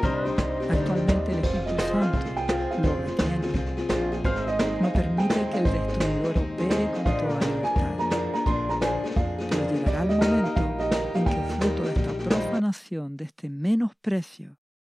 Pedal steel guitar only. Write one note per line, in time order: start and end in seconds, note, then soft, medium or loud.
0.03 0.28 A#4 medium
0.03 1.43 D#5 medium
0.28 1.43 C5 medium
1.79 4.22 C5 medium
1.79 2.05 D#5 medium
2.05 4.23 F5 medium
4.25 7.03 C5 medium
4.25 4.51 F5 medium
4.51 7.04 D#5 medium
7.06 7.31 C5 medium
7.06 7.27 D#5 medium
7.27 9.84 D5 medium
7.31 9.84 A#4 medium
10.21 12.60 A#4 medium
10.21 12.60 D#5 medium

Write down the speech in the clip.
Actualmente el Espíritu Santo lo retiene. No permite que el destruidor opere con toda libertad. Pero llegará el momento en que fruto de esta profanación, de este menosprecio,